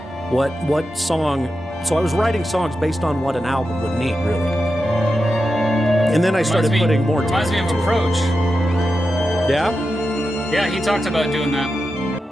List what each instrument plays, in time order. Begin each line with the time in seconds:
0.06 cello F2, viola F4, violin D5 A5
0.46 viola F4, violin D5 G5
0.68 violin F5
0.87 cello F2
1.27 viola F4, violin D5
1.70 cello F2, violin G5
2.09 viola F4, violin D5
2.48 cello F2, violin A5
2.86 viola F4, violin C5
3.25 cello F2
3.64 viola F4, violin C5 E6
4.04 cello F2, violin D6
4.41 viola F4, violin C5
4.78 cello A2, viola F4, violin C5
4.83 violin C6
5.18 viola F4, violin C5 A#5
5.40 violin A5
5.59 cello A2
5.96 viola F4, violin C5
6.37 cello A2
6.74 viola F4, violin C5
7.14 cello F2, viola F4, violin A4 C6
7.34 viola E4, violin C5
7.52 viola F4, violin A4
7.72 viola E4, violin C5
7.92 viola F4, violin A4
8.12 viola E4, violin C5
8.32 viola F4, violin A4
8.54 viola E4, violin C5
8.75 viola F4, violin A4 G6
8.96 viola E4, violin C5
9.17 viola F4, violin A4
9.36 viola E4, violin C5
9.57 cello D2, viola F4, violin A4 F6
9.76 viola D4, violin F4
9.96 viola F4, violin A4
10.16 viola D4, violin F4
10.35 viola F4, violin A4
10.55 viola D4, violin F4
10.74 viola F4, violin A4
10.95 viola D4, violin F4
11.13 viola F4, violin A4 D6
11.33 viola D4, violin F4
11.53 viola F4, violin A4
11.73 viola D4, violin F4
11.93 cello C2, viola C4, violin A4 C6
12.13 viola E4, violin C5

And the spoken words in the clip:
what what song? So I was writing songs based on what an album would need, really. And then I started me, putting more reminds time. Reminds me of approach. It. Yeah. Yeah, he talked about doing that.